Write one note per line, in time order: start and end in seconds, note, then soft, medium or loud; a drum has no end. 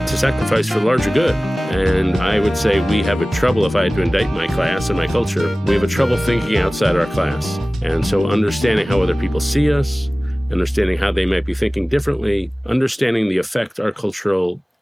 0.00 0.37 C4 loud
0.00 0.37 D#4 loud
0.09 0.24 C2 loud
0.09 ride bell medium
0.09 shekere loud
0.25 0.38 C2 medium
0.25 0.58 A#3 medium
0.25 0.58 D4 medium
0.25 0.37 D#4 medium
0.25 0.59 D#4 medium
0.25 0.37 G4 medium
0.25 0.59 G4 medium
0.38 0.54 G2 loud
0.38 0.65 D#3 medium
0.38 0.57 A#3 medium
0.38 0.54 D4 medium
0.38 0.57 D#4 medium
0.38 0.54 F4 medium
0.38 0.58 G4 medium
0.38 open hi-hat medium
0.38 claves medium
0.38 shekere soft
0.55 0.82 A2 loud
0.55 snare medium
0.55 shekere medium
0.69 0.83 C4 loud
0.69 0.83 F4 loud
0.69 snare soft
0.69 ride bell medium
0.69 shekere medium
0.84 1.10 F3 medium
0.84 0.97 D#4 soft
0.84 0.98 G4 medium
0.98 1.12 G2 loud
0.98 1.16 A#3 medium
0.98 1.24 A#3 medium
0.98 1.53 C4 loud
0.98 1.25 D4 medium
0.98 1.17 D#4 medium
0.98 1.25 D#4 medium
0.98 1.53 D#4 loud
0.98 1.17 G4 medium
0.98 1.25 G4 medium
0.98 kick medium
0.98 snare medium
0.98 ride bell medium
0.98 claves medium
0.98 shekere medium
1.14 1.39 D#3 medium
1.14 snare soft
1.14 ride bell medium
1.14 shekere soft
1.27 1.54 C3 loud
1.27 kick medium
1.27 ride bell medium
1.27 shekere medium
1.43 1.55 G3 medium
1.43 1.55 D#4 soft
1.43 1.56 G4 medium
1.43 claves medium
1.56 1.82 D#3 medium
1.56 1.75 A#3 medium
1.56 1.86 A#3 medium
1.56 1.71 C4 medium
1.56 1.86 D4 medium
1.56 1.75 D#4 medium
1.56 1.86 D#4 medium
1.56 1.70 D#4 loud
1.56 1.86 G4 medium
1.56 1.76 G4 medium
1.56 ride bell medium
1.56 shekere soft
1.73 kick medium
1.73 ride bell soft
1.86 2.13 D#2 loud
1.86 2.12 D#3 loud
1.86 3.58 G3 medium
1.86 3.58 A#3 medium
1.86 2.02 A#3 medium
1.86 2.02 D4 medium
1.86 2.01 G4 medium
1.86 kick medium
1.86 ride bell medium
1.86 claves medium
1.86 shekere medium
2.02 2.15 D4 soft
2.02 2.15 G4 medium
2.15 2.41 F3 medium
2.15 2.34 A#3 medium
2.15 2.34 D4 medium
2.15 2.35 G4 medium
2.15 kick medium
2.15 snare medium
2.15 ride bell medium
2.15 shekere medium
2.30 2.43 D2 medium
2.30 2.57 A#3 medium
2.30 2.57 D4 medium
2.30 2.58 F4 medium
2.30 2.58 G4 medium
2.30 ride bell medium
2.30 claves medium
2.30 shekere soft
2.44 2.59 D#2 medium
2.44 2.78 A#3 loud
2.44 ride bell soft
2.44 shekere loud
2.60 2.72 D2 medium
2.60 2.73 D4 medium
2.60 2.73 G4 medium
2.73 2.88 D#2 medium
2.73 2.99 D#3 medium
2.73 2.92 A#3 medium
2.73 2.91 C4 loud
2.73 2.93 D4 medium
2.73 2.93 G4 medium
2.73 open hi-hat medium
2.73 claves medium
2.73 shekere soft
2.88 3.16 D#2 medium
2.88 3.22 A#3 medium
2.88 3.03 C4 loud
2.88 3.22 D4 medium
2.88 3.22 F4 medium
2.88 3.23 G4 loud
2.88 snare medium
2.88 ride bell medium
2.88 shekere medium
3.03 3.49 A#3 loud
3.03 snare soft
3.03 ride bell medium
3.03 shekere medium
3.19 3.45 F3 medium
3.19 3.31 D4 soft
3.19 3.32 G4 medium
3.32 3.51 A#3 medium
3.32 3.51 D4 medium
3.32 3.51 G4 medium
3.32 kick medium
3.32 snare medium
3.32 ride bell medium
3.32 claves medium
3.32 shekere loud
3.47 3.61 G2 loud
3.47 3.74 D#3 medium
3.47 3.61 G3 medium
3.47 snare soft
3.47 ride bell medium
3.47 shekere soft
3.61 3.88 D#2 loud
3.61 4.17 G3 medium
3.61 3.88 A#3 medium
3.61 3.88 D4 medium
3.61 3.89 F4 medium
3.61 3.89 G4 loud
3.61 ride bell medium
3.61 shekere medium
3.77 3.89 G3 medium
3.77 3.89 D4 soft
3.77 muted clean electric guitar stroke medium
3.77 claves medium
3.90 4.05 A#1 medium
3.90 4.16 D#3 medium
3.90 4.09 A#3 medium
3.90 4.09 D4 medium
3.90 4.10 G4 medium
3.90 ride bell soft
3.90 shekere soft
4.05 muted fingered electric bass stroke soft
4.05 kick medium
4.05 snare soft
4.05 ride bell medium
4.19 4.35 C2 medium
4.19 4.45 D#3 medium
4.19 5.34 D#3 medium
4.19 4.36 A#3 medium
4.19 4.36 D#4 medium
4.19 4.35 G4 medium
4.19 5.34 G4 medium
4.19 kick medium
4.19 closed hi-hat medium
4.19 claves medium
4.19 shekere medium
4.35 4.48 D#4 soft
4.35 4.49 G4 medium
4.35 muted fingered electric bass stroke soft
4.35 closed hi-hat soft
4.35 shekere soft
4.48 4.64 C3 medium
4.48 4.75 F3 medium
4.48 4.68 A#3 medium
4.48 4.68 D#4 medium
4.48 4.69 G4 medium
4.48 kick medium
4.48 snare medium
4.48 closed hi-hat medium
4.48 shekere medium
4.64 4.98 A#3 medium
4.64 4.98 D4 medium
4.64 4.98 D#4 medium
4.64 4.98 G4 medium
4.64 snare medium
4.64 closed hi-hat soft
4.64 claves medium
4.64 shekere soft
4.78 5.06 A#1 medium
4.78 closed hi-hat medium
4.78 shekere medium
4.95 5.07 D#3 medium
4.95 5.07 D#4 medium
4.95 5.08 G4 medium
4.95 shekere soft
5.07 5.23 D#2 medium
5.07 5.34 F3 medium
5.07 5.27 A#3 medium
5.07 5.27 D#4 medium
5.07 5.27 G4 medium
5.07 closed hi-hat medium
5.07 claves medium
5.07 shekere medium
5.24 5.67 G2 loud
5.24 snare soft
5.24 closed hi-hat soft
5.24 shekere soft
5.37 5.52 A#3 medium
5.37 5.52 D4 medium
5.37 5.52 D#4 medium
5.37 5.52 F4 medium
5.37 5.53 A#4 loud
5.37 closed hi-hat medium
5.37 shekere medium
5.41 5.54 G3 medium
5.53 5.66 D#4 soft
5.53 5.67 G4 soft
5.53 closed hi-hat soft
5.53 shekere soft
5.66 6.14 F2 medium
5.66 5.93 G3 medium
5.66 5.85 A#3 medium
5.66 5.74 D#4 medium
5.66 5.86 D#4 medium
5.66 5.75 F4 medium
5.66 5.81 C5 medium
5.66 kick medium
5.66 snare medium
5.66 closed hi-hat soft
5.66 claves medium
5.66 shekere medium
5.70 5.83 A3 medium
5.82 6.01 A#3 medium
5.82 6.02 D4 medium
5.82 6.02 D#4 medium
5.82 6.02 G4 medium
5.82 snare soft
5.82 closed hi-hat soft
5.82 shekere soft
5.96 6.52 A#4 medium
5.96 snare soft
5.96 closed hi-hat medium
5.96 shekere medium
6.00 6.53 G3 medium
6.12 6.39 A#1 medium
6.12 6.24 D#3 medium
6.12 6.26 D#4 soft
6.12 6.26 G4 medium
6.12 snare medium
6.12 claves medium
6.12 shekere soft
6.25 6.52 C3 medium
6.25 6.46 A#3 medium
6.25 6.45 A#3 medium
6.25 6.46 D4 medium
6.25 6.47 D#4 medium
6.25 6.45 D#4 medium
6.25 6.47 G4 medium
6.25 6.45 G4 medium
6.25 closed hi-hat soft
6.25 shekere medium
6.41 snare medium
6.41 shekere soft
6.54 6.70 D#2 medium
6.54 6.81 D#3 medium
6.54 6.71 D#3 medium
6.54 6.71 A#3 medium
6.54 6.71 D4 medium
6.54 6.70 G4 medium
6.54 6.69 A4 medium
6.54 kick medium
6.54 closed hi-hat medium
6.54 claves medium
6.54 shekere medium
6.71 7.23 A#3 medium
6.71 7.24 D4 medium
6.71 6.84 D4 soft
6.71 7.24 F4 medium
6.71 6.84 G4 medium
6.71 7.24 G4 medium
6.71 muted fingered electric bass stroke soft
6.71 closed hi-hat soft
6.71 shekere soft
6.85 7.00 D#3 medium
6.85 7.70 D#3 medium
6.85 7.11 F3 medium
6.85 7.03 A#3 medium
6.85 7.04 D4 medium
6.85 7.04 G4 medium
6.85 7.70 G4 medium
6.85 kick medium
6.85 snare medium
6.85 closed hi-hat medium
6.85 shekere medium
7.00 snare medium
7.00 claves medium
7.00 shekere soft
7.14 7.41 D2 medium
7.14 closed hi-hat medium
7.14 shekere medium
7.30 7.42 D#3 medium
7.30 7.44 D4 soft
7.30 7.43 G4 medium
7.30 closed hi-hat soft
7.30 shekere soft
7.43 7.58 G2 medium
7.43 7.69 F3 medium
7.43 7.62 A#3 medium
7.43 7.63 D4 medium
7.43 7.63 G4 medium
7.43 snare soft
7.43 closed hi-hat soft
7.43 claves medium
7.43 shekere medium
7.60 8.03 A#1 medium
7.60 snare soft
7.60 closed hi-hat soft
7.60 shekere soft
7.74 closed hi-hat medium
7.74 shekere medium
7.89 8.03 D4 soft
7.89 8.02 G4 medium
7.89 closed hi-hat soft
7.89 shekere soft
8.02 8.47 G2 loud
8.02 8.27 G3 medium
8.02 8.21 A#3 medium
8.02 8.22 G4 medium
8.02 kick medium
8.02 snare medium
8.02 closed hi-hat soft
8.02 claves medium
8.02 shekere medium
8.17 8.70 A#3 loud
8.17 8.70 D4 medium
8.17 8.70 F4 medium
8.17 8.71 G4 loud
8.17 snare soft
8.17 shekere soft
8.31 closed hi-hat medium
8.31 shekere medium
8.47 8.74 D2 medium
8.47 8.59 D#3 medium
8.47 8.61 D4 soft
8.47 muted clean electric guitar stroke medium
8.47 snare medium
8.47 claves medium
8.47 shekere soft
8.61 8.87 C3 medium
8.61 8.80 A#3 medium
8.61 8.80 D4 medium
8.61 8.81 G4 medium
8.61 closed hi-hat soft
8.61 shekere medium
8.77 snare medium
8.77 closed hi-hat soft
8.77 shekere soft
8.87 12.71 C2 medium
8.87 12.74 A#3 medium
8.87 12.71 A#3 medium
8.87 12.71 D4 medium
8.87 kick medium
8.87 floor tom medium
8.87 crash medium
8.91 9.08 C3 medium
8.91 12.72 D#4 medium
8.91 12.73 G4 medium
8.91 claves medium
8.91 shekere medium
9.01 12.81 G4 medium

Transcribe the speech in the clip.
to sacrifice for the larger good. And I would say we have a trouble, if I had to indict my class and my culture, we have a trouble thinking outside our class. And so understanding how other people see us, understanding how they might be thinking differently, understanding the effect our cultural